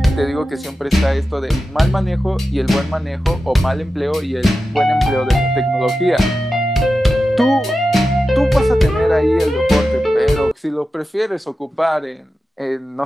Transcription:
<<
  \new Staff \with { instrumentName = "Electric slide guitar" } { \time 12/8 \key f \major \tempo 4. = 68 r1. | r2 fis''8 g''8 f''4. ees''8 f''8 c''8 | c''8 ees''8 f''4 c''8 a'8 a'4 c''4 a'8 a'8 | }
  \new Staff \with { instrumentName = "Clean electric guitar" } { \time 12/8 \key f \major c'4 r1 r4 | r1. | r1. | }
  \new Staff \with { instrumentName = "Upright bass" } { \clef bass \time 12/8 \key f \major e,4. d,4. c,4. e,4. | f,4. a,4. c4. bes,4. | a,4. c,4. ees,4. d,4. | }
  \new DrumStaff \with { instrumentName = "Drums" } \drummode { \time 12/8 <hh bd>4 hh8 <hh sn>4 <hh bd sn>8 <hh bd>4 hh8 <hh sn>4 <hh bd>8 | <hh bd>4 hh8 <hh sn>4 <hh bd>8 <hh bd>4 hh8 <hh sn>4 <hh bd>8 | <hh bd>4 hh8 <hh sn>4 <hh bd sn>8 <hh bd>4 hh8 <hh sn>4 <hh bd>8 | }
>>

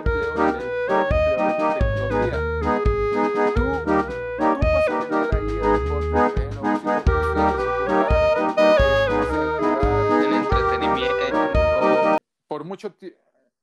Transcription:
<<
  \new Staff \with { instrumentName = "Clarinet" } { \time 7/8 \key gis \minor \tempo 4 = 120 ais'8 ais'8 b'8 cis''8 dis''8 dis''4 | cis''8 b'8 ais'8 gis'8 gis'4. | ais'8 ais'8 b'8 cis''8 dis''8 b'8 ais'8 | gis'2~ gis'8 r4 |
ais'8 ais'8 b'8 cis''8 dis''8 dis''8 dis''8 | cis''8 b'8 ais'8 gis'8 gis'4. | ais'8 ais'8 b'8 cis''8 dis''8 dis''4 | }
  \new Staff \with { instrumentName = "Accordion" } { \time 7/8 \key gis \minor r2. r8 | r2. r8 | r2. r8 | r2. r8 |
g'8 g'8 g'8 ais'8 ais'8 b'8 b'8 | gis'8 gis'8 dis'8 e'8 dis'4. | g'8 g'8 g'8 ais'8 ais'8 ais'4 | }
  \new Staff \with { instrumentName = "Accordion" } { \time 7/8 \key gis \minor r8 <g ais dis' g'>8 r8 <g ais dis' g'>8 r8 <g ais dis' g'>8 <g ais dis' g'>8 | r8 <gis b dis' gis'>8 r8 <gis b dis' gis'>8 r8 <gis b dis' gis'>8 <gis b dis' gis'>8 | r8 <g ais dis' g'>8 r8 <g ais dis' g'>8 r8 <g ais dis' g'>8 <g ais dis' g'>8 | r8 <gis b dis' gis'>8 r8 <gis b dis' gis'>8 r8 <gis b dis' gis'>8 <gis b dis' gis'>8 |
r8 <g ais dis' g'>8 r8 <g ais dis' g'>8 r8 <g ais dis' g'>8 <g ais dis' g'>8 | r8 <gis b dis' gis'>8 r8 <gis b dis' gis'>8 r8 <gis b dis' gis'>8 <gis b dis' gis'>8 | r8 <g ais dis' g'>8 r8 <g ais dis' g'>8 r8 <g ais dis' g'>8 <g ais dis' g'>8 | }
  \new Staff \with { instrumentName = "Upright bass" } { \clef bass \time 7/8 \key gis \minor dis,4 ais,,4 dis,8 r4 | gis,,4 dis,4 gis,,8 r4 | dis,4 ais,,4 dis,8 r4 | gis,,4 dis,4 gis,,8 r4 |
dis,4 ais,,4 dis,8 r4 | gis,,4 dis,4 gis,,8 r4 | dis,4 ais,,4 dis,8 r4 | }
  \new DrumStaff \with { instrumentName = "Drums" } \drummode { \time 7/8 bd16 sn16 sn16 sn16 sn8 sn8 bd8 sn16 sn16 sn16 sn16 | bd16 sn16 sn16 sn16 sn8 sn8 bd8 sn16 sn16 sn16 sn16 | bd16 sn16 sn16 sn16 sn8 sn8 bd8 sn16 sn16 sn16 sn16 | bd16 sn16 sn16 sn16 sn16 sn16 sn16 sn16 bd16 sn16 sn16 sn16 sn16 sn16 |
bd16 sn16 sn16 sn16 sn8 sn8 bd8 sn16 sn16 sn16 sn16 | bd16 sn16 sn16 sn16 sn8 sn8 bd8 sn16 sn16 sn16 sn16 | bd16 sn16 sn16 sn16 sn8 sn8 bd8 sn16 sn16 sn16 sn16 | }
>>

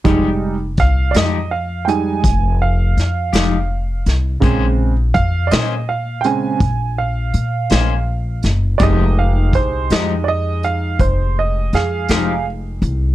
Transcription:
<<
  \new Staff \with { instrumentName = "Upright piano" } { \time 12/8 \key f \minor \tempo 4. = 55 r4 f''8 <d'' ees''>8 f''8 <g'' aes''>4 f''2 r8 | r4 f''8 <d'' ees''>8 f''8 <g'' aes''>4 f''2 r8 | <d'' ees''>8 f''8 c''8 ees''8 <d'' ees''>8 f''8 c''8 ees''8 <aes' f''>4 r4 | }
  \new Staff \with { instrumentName = "Upright piano" } { \clef bass \time 12/8 \key f \minor <g aes ees'>8 r2 <g aes ees'>8 r2. | <des aes c'>8 r2 <des aes c'>8 r2. | <aes ees' g'>1. | }
  \new Staff \with { instrumentName = "Clean electric guitar" } { \time 12/8 \key f \minor <f aes ees' g'>8 r4 <f aes ees' g'>8 r2 r8 <f aes ees' g'>8 r4 | <bes des' aes' c''>8 r4 <bes des' aes' c''>8 r2 r8 <bes des' aes' c''>8 r4 | <f aes ees' g'>8 r4 <f aes ees' g'>8 r2 r8 <f aes ees' g'>8 r4 | }
  \new Staff \with { instrumentName = "Upright bass" } { \clef bass \time 12/8 \key f \minor f,,4 c,8 f,4. f,,4 f,8 f,,4 c,8 | bes,,4 f,8 bes,4. bes,,4 bes,8 bes,,4 ges,,8 | f,,4 c,8 f,4. f,,4 f,8 f,,4 c,8 | }
  \new DrumStaff \with { instrumentName = "Drums" } \drummode { \time 12/8 <hh bd>4 <hh bd>8 <hh sn>4 hh8 <hh bd>4 <hh sn>8 <hh sn>4 <hh sn>8 | <hh bd>4 <hh bd>8 <hh sn>4 hh8 <hh bd>4 hh8 <hh sn>4 <hh sn>8 | <hh bd>4 <hh bd>8 <hh sn>4 hh8 <hh bd>4 <hh sn>8 <hh sn>4 hh8 | }
>>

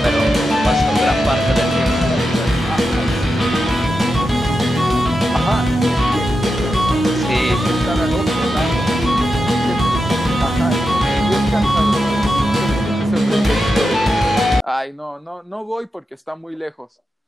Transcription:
<<
  \new Staff \with { instrumentName = "Lead electric guitar" } { \time 4/4 \key e \major \tempo 4 = 197 d''4 r8 a''8 fis''8. gis''16 fis''8 e''8~ | e''2. r4 | r2. b8 dis'8 | e'4. fis'8 gis'8 gis'8 gis'8 fis'8~ |
fis'8 e'4 b4. e'8 fis'8 | gis'2 fis'8 dis'4 cis'8 | b8 dis'2~ dis'8 b8 dis'8 | e'4. fis'8 gis'8 gis'8 gis'4 |
fis'8 e'4 b4. e'8 fis'8 | gis'2 fis'4 e'4 | fis'8 e'2 r4 dis''8 | cis''4. a''8 gis''4 fis''4 | }
  \new Staff \with { instrumentName = "Overdriven electric guitar" } { \clef bass \time 4/4 \key e \major <d a d'>4. <d a d'>4. <d a d'>4 | <e, b, e>4. <e, b, e>4. <e, b, e>4 | <e, b, e>8 <e, b, e>8 <e, b, e>8 <e, b, e>8 <e, b, e>8 <e, b, e>8 <e, b, e>8 <e, b, e>8 | <e, b, e>8 <e, b,>8 <e, b,>8 <e, b,>8 <e, b,>8 <e, b,>8 <e, b,>8 <e, b,>8 |
<e, b,>8 <e, b,>8 <e, b,>8 <e, b,>8 <e, b,>8 <e, b,>8 <e, b,>8 <b, fis b>8 | <b, fis>8 <b, fis>8 <b, fis>8 <b, fis>8 <b, fis>8 <b, fis>8 <b, fis>8 <b, fis>8 | <b, fis>8 <b, fis>8 <b, fis>8 <b, fis>8 <b, fis>8 <b, fis>8 <b, fis>8 <b, fis>8 | <e, b, e>8 <e, b,>8 <e, b,>8 <e, b,>8 <e, b,>8 <e, b,>8 <e, b,>8 <e, b,>8 |
<e, b,>8 <e, b,>8 <e, b,>8 <e, b,>8 <e, b,>8 <e, b,>8 <e, b,>8 <e, b,>8 | <cis gis cis'>8 <cis gis>8 <cis gis>8 <cis gis>8 <cis gis>8 <cis gis>8 <cis gis>8 <cis gis>8 | <cis gis>8 <cis gis>8 <cis gis>8 <cis gis>8 <cis gis>8 <cis gis>8 <cis gis>8 <cis gis>8 | <a, e a>4. <a, e a>4. <a, e a>8 <b, fis b>8 | }
  \new Staff \with { instrumentName = "Picked electric bass" } { \clef bass \time 4/4 \key e \major d,8 d,8 d,4 d8 d,8 d,8 d,8 | e,,8 e,,8 e,,4 e,8 e,,8 e,,8 e,,8 | e,,8 gis,,8 e,,8 e,,8 e,,8 e,,8 e,,8 e,,8 | e,,8 e,,8 e,,8 cis,8 e,,8 e,,8 e,,4 |
e,,8 e,,8 e,,8 cis,8 e,,8 gis,,8 e,,8 b,,8 | b,,8 b,,8 b,,8 a,,8 b,,8 b,,8 b,,4 | b,,8 b,,8 b,,8 a,,8 b,,8 dis,8 b,,8 dis,8 | e,,8 e,,8 e,,8 cis,8 e,,8 e,,8 e,,4 |
e,,8 e,,8 e,,8 cis,8 e,,8 gis,,8 e,,8 dis,8 | cis,8 cis,8 cis,8 b,,8 cis,8 cis,8 cis,4 | cis,8 cis,8 cis,8 b,,8 r2 | a,,8 a,,8 a,,4 a,8 a,,8 a,,8 b,,8 | }
  \new DrumStaff \with { instrumentName = "Drums" } \drummode { \time 4/4 <cymc bd>8 cymc16 bd16 <cymc sn>8 cymc8 <cymc bd>8 <cymc bd>8 <cymc sn>8 <cymc bd>8 | <cymc bd>8 cymc16 bd16 <cymc sn>8 cymc8 <cymc bd>8 <cymc bd>8 sn8 sn8 | <hho bd>4 <hho sn>8 bd8 <hho bd>8 bd8 sn8 sn8 | <hho bd>8 <hho bd>8 <hho sn>8 <hho bd>8 <hho bd>8 <hho bd>8 <hho sn>8 hho8 |
<hho bd>8 <hho bd>8 <hho sn>8 <hho bd>8 <hho bd>8 <hho bd>8 <hho sn>8 <hho bd>8 | hho8 <hho bd>8 <hho sn>8 <hho bd>8 <hho bd>8 <hho bd>8 <hho sn>8 hho8 | <hho bd>8 <hho bd>8 <hho sn>8 <hho bd>8 <hho bd>8 <hho bd>8 <hho sn>8 sn8 | <cymc hho bd>8 <hho bd>8 <hho sn>8 <hho bd>8 <hho bd>8 <hho bd>8 <hho sn>8 hho8 |
<hho bd>8 <hho bd>8 <hho sn>8 <hho bd>8 <hho bd>8 <hho bd>8 <hho sn>8 hho8 | <hho bd>8 <hho bd>8 <hho sn>8 <hho bd>8 <hho bd>8 <hho bd>8 <hho sn>8 hho8 | <hho bd>8 <hho bd>8 <hho sn>8 <hho bd>8 r4 sn8 sn8 | <cymc bd>8 cymc16 bd16 <cymc sn>8 cymc8 <cymc bd>8 <cymc bd>8 <cymc sn>8 <cymc bd>8 | }
>>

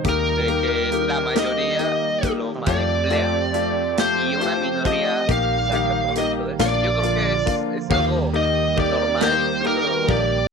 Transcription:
<<
  \new Staff \with { instrumentName = "Lead electric guitar" } { \time 6/8 \key ees \major \tempo 4. = 46 bes'4. ees''4 r8 | d''4. c''4 ees''8 | f''4 ees''8 d''4 r8 | f''8 ees''8 d''8 c''8 bes'8 d''8 | }
  \new Staff \with { instrumentName = "Grand piano" } { \time 6/8 \key ees \major <bes ees' g'>8 <bes ees' g'>8 <bes ees' g'>8 <bes ees' g'>8 <bes ees' g'>8 <bes ees' g'>8 | <a f' g'>8 <a f' g'>8 <a f' g'>8 <a f' g'>8 <a f' g'>8 <a f' g'>8 | <bes ees' g'>8 <bes ees' g'>8 <bes ees' g'>8 <bes d' f'>8 <bes d' f'>8 <bes d' f'>8 | <bes ees' g'>8 <bes ees' g'>8 <bes ees' g'>8 <bes ees' g'>8 <bes ees' g'>8 <bes ees' g'>8 | }
  \new Staff \with { instrumentName = "Analog synth pad" } { \time 6/8 \key ees \major << { <ees g g'>2. | <f a g'>2. | <ees g g'>4. <d f f'>4. | <ees g g'>2. | } \\ { bes2. | c'2. | bes2. | bes2. | } >> }
  \new Staff \with { instrumentName = "Fingered electric bass" } { \clef bass \time 6/8 \key ees \major ees,2. | f,2. | bes,,4. bes,,4 r8 | ees,2~ ees,8 bes,,8 | }
  \new DrumStaff \with { instrumentName = "Drums" } \drummode { \time 6/8 <hh bd>8 hh8 hh8 <hh sn>8 hh8 <hh bd>8 | <hh bd>8 hh8 hh8 <hh sn>8 hh8 <hh bd>8 | <hh bd>8 hh8 hh8 <hh sn>8 hh8 <hh bd>8 | <cymc bd>8 cymr8 <bd cymr>8 <cymr sn>8 cymr8 <bd cymr>8 | }
>>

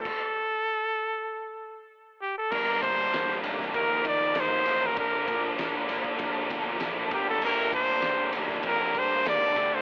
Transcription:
<<
  \new Staff \with { instrumentName = "Trumpet" } { \time 4/4 \key g \minor \tempo 4 = 98 a'2. r8 g'16 a'16 | bes'8 c''4 r8 bes'8 d''8 c''8. bes'16 | bes'4 r2 r8 g'16 a'16 | bes'8 c''4 r8 bes'8 c''8 d''8. c''16 | }
  \new Staff \with { instrumentName = "Distorted electric guitar" } { \time 4/4 \key g \minor r1 | <g bes d'>8 <g bes d'>8 <g bes d'>8 <g bes d'>8 <f bes ees'>8 <f bes ees'>8 <f bes ees'>8 <f bes ees'>8 | <f bes d'>8 <f bes d'>8 <f bes d'>8 <f bes d'>8 <f bes d'>8 <f bes d'>8 <f bes d'>8 <bes d' g'>8 | <bes d' g'>8 <bes d' g'>8 <bes d' g'>8 <bes d' g'>8 <bes d' g'>8 <bes d' g'>8 <bes d' g'>8 <a d' g'>8 | }
  \new Staff \with { instrumentName = "Overdriven electric guitar" } { \time 4/4 \key g \minor r1 | <g bes d' bes'>8 <g bes d' bes'>8 <g bes d' bes'>8 <g bes d' bes'>8 <ees f bes ees' bes'>8 <ees f bes ees' bes'>8 <ees f bes ees' bes'>8 <ees f bes ees' bes'>8 | <bes, d f bes d' bes'>8 <bes, d f bes d' bes'>8 <bes, d f bes d' bes'>8 <bes, d f bes d' bes'>8 <bes, d f bes d' bes'>8 <bes, d f bes d' bes'>8 <bes, d f bes d' bes'>8 <g, d g bes d' bes'>8 | <g, d g bes d' bes'>8 <g, d g bes d' bes'>8 <g, d g bes d' bes'>8 <g, d g bes d' bes'>8 <g, d g bes d' bes'>8 <g, d g bes d' bes'>8 <g, d g bes d' bes'>8 <d g d' a'>8 | }
  \new Staff \with { instrumentName = "Fingered electric bass" } { \clef bass \time 4/4 \key g \minor r1 | g,,4 g,,8 f,,8 ees,8 ees8 ees,8 a,,8 | bes,,4 bes,,8 bes,,8 bes,,8 g,,8 bes,,8 g,,8 | g,,4 g,,8 f,,8 f,8 g,8 ees,8 d,8 | }
  \new DrumStaff \with { instrumentName = "Drums" } \drummode { \time 4/4 <cymc bd>4 r4 r4 r4 | <cymc bd>8 <bd cymr>8 <cymr sn>16 sn16 cymr16 <bd sn>16 <bd cymr>8 <bd cymr>8 <cymr sn>8 cymr8 | <bd cymr>8 <bd cymr>8 <cymr sn>8 cymr16 bd16 <bd cymr>8 <bd cymr>8 <cymr sn>8 <bd cymr>8 | cymc8 <bd cymr>8 <cymr sn>8 cymr16 <bd sn>16 <bd cymr>8 <bd cymr>8 <cymr sn>8 <bd cymr>8 | }
>>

